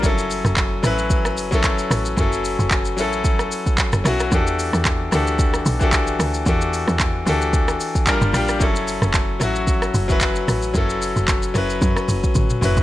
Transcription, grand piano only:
X:1
M:4/4
L:1/16
Q:"Swing 16ths" 1/4=112
K:F#phr
V:1 name="Grand piano"
[F,CEA]4- [F,CEA] z [F,CEB]4 z [F,CEA]4 z | [F,CEA]4- [F,CEA] z [F,CEA]6 z2 [F,CEF]2 | [E,DFGA]4- [E,DFGA] z [E,DFGA]4 z [E,DFGA]4 z | [E,DFGA]4- [E,DFGA] z [E,DFGA]6 [G,D=F_B]2 [G,DFG]2 |
[F,CEA]4- [F,CEA] z [F,CEF]4 z [F,CEB]4 z | [F,CEA]4- [F,CEA] z [F,CEB]6 z2 [F,CEB]2 |]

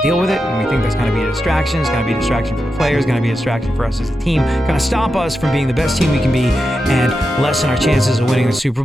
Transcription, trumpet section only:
X:1
M:4/4
L:1/8
Q:"Swing" 1/4=167
K:Fm
V:1 name="Trumpet section"
z [Aefg]3 z4 | z2 [_cdfa] z4 [Bdfa] | z8 | [Bc=eg]3 z3 [Bceg] z |
z8 | z8 |]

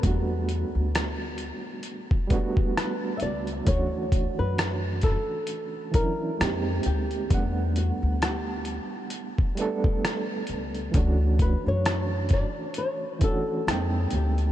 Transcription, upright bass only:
X:1
M:4/4
L:1/16
Q:"Swing 16ths" 1/4=66
K:Edor
V:1 name="Upright bass" clef=bass
E,,3 D,,4 z6 z C,,2 | D,,3 F,,4 z4 z =F,,2 D,,2 | E,,3 D,,4 z6 z C,,2 | D,,3 F,,4 z4 z =F,,2 D,,2 |]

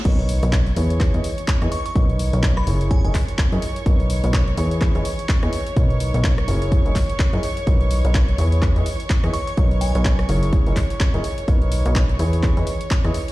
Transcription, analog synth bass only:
X:1
M:4/4
L:1/16
Q:"Swing 16ths" 1/4=126
K:B
V:1 name="Analog synth bass" clef=bass
B,,,3 B,,,3 E,,3 E,, z3 E,, z2 | B,,,3 B,,,3 F,,,3 F,,, z3 F,, z2 | B,,,3 B,,,3 E,,3 E,, z3 E,, z2 | B,,,3 B,,,3 F,,,3 F,,, z3 F,, z2 |
B,,,3 B,,,3 E,,3 E,, z3 E,, z2 | B,,,3 B,,,3 F,,,3 F,,, z3 F,,, z2 | B,,,3 B,,,3 E,,3 E,, z3 E,, z2 |]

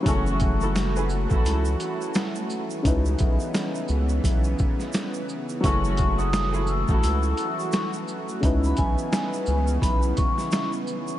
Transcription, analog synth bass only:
X:1
M:4/4
L:1/16
Q:"Swing 16ths" 1/4=86
K:C#m
V:1 name="Analog synth bass" clef=bass
F,,,6- F,,, A,,, C,,2 z6 | C,,2 B,,, z3 C,,2 B,,,2 z6 | F,,,6- F,,, A,,, C,,2 z6 | C,,2 B,,, z3 C,,2 B,,,2 z6 |]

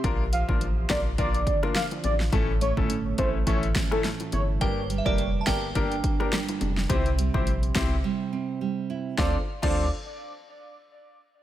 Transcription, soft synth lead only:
X:1
M:4/4
L:1/16
Q:"Swing 16ths" 1/4=105
K:Dm
V:1 name="Soft synth lead"
z2 f z3 d z d3 z f z d z | z2 ^c z3 =c z ^c z2 A z2 c z | z16 | z16 |
d z2 d2 z8 z3 |]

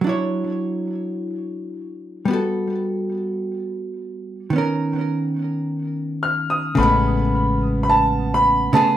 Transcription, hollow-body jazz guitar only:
X:1
M:4/4
L:1/8
Q:"Swing 16ths" 1/4=107
K:A
V:1 name="Hollow-body jazz guitar"
[F,DEc]8 | [=G,B,FA]8 | [^D,B,C^A]8 | [C,G,A,B,]6- [C,G,A,B,] [C,A,B,G] |]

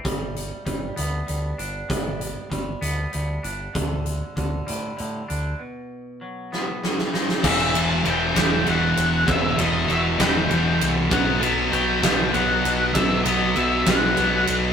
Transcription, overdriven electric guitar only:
X:1
M:6/8
L:1/8
Q:3/8=65
K:G
V:1 name="Overdriven electric guitar" clef=bass
z6 | z6 | z6 | z6 |
[K:Em] [E,,B,,E,] [E,,B,,E,] [E,,B,,E,] [E,,B,,E,] [E,,B,,E,]2 | [E,,B,,E,] [E,,B,,E,] [E,,B,,E,] [E,,B,,E,] [E,,B,,E,]2 | [B,,F,B,] [B,,F,B,] [B,,F,B,] [B,,F,B,] [B,,F,B,]2 | [B,,F,B,] [B,,F,B,] [B,,F,B,] [B,,F,B,] [B,,F,B,]2 |]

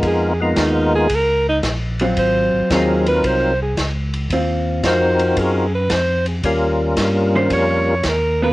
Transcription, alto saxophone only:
X:1
M:4/4
L:1/8
Q:"Swing" 1/4=112
K:Abmix
V:1 name="Alto saxophone"
A _C E A B E z2 | c2 A _c =c A z2 | z2 c2 A _c =c A | z4 d2 B _c |]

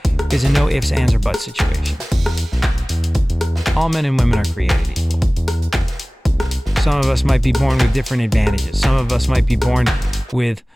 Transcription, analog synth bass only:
X:1
M:4/4
L:1/16
Q:"Swing 16ths" 1/4=116
K:Em
V:1 name="Analog synth bass" clef=bass
D,,2 z A,,,2 z D,,2 z A,,, z2 D,,2 z2 | E,,2 z B,,,2 z E,,2 z E,,2 z E,, z3 | E,,2 z B,,,2 z E,,2 z E,,2 z E,, z3 | C,,2 z G,,,2 z C,,2 z C,,2 z C,, z3 |
C,,2 z G,,,2 z C,,2 z C,,2 z G,,,2 z2 |]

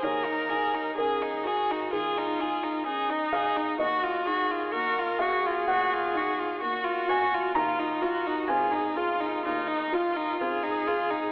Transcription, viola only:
X:1
M:4/4
L:1/8
Q:1/4=64
K:Ebdor
V:1 name="Viola"
B2 A G F2 E2 | G A B A3 G2 | F G A F E F A2 |]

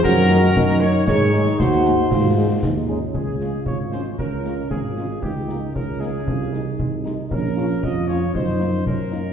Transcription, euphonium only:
X:1
M:2/4
L:1/8
Q:1/4=116
K:Db
V:1 name="Euphonium"
G2 E2 | A2 G2 | F2 E D | F4 |
D2 F2 | E2 D2 | F E3 | D2 F2 |
E2 D2 |]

